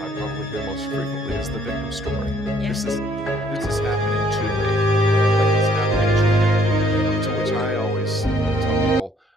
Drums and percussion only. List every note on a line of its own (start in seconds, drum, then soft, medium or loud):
1.30 taiko medium
2.07 taiko low soft
2.27 taiko low soft
3.64 taiko medium
4.40 taiko low medium
4.59 taiko low soft
5.93 taiko medium
6.71 taiko low medium
6.90 taiko low soft
8.24 taiko loud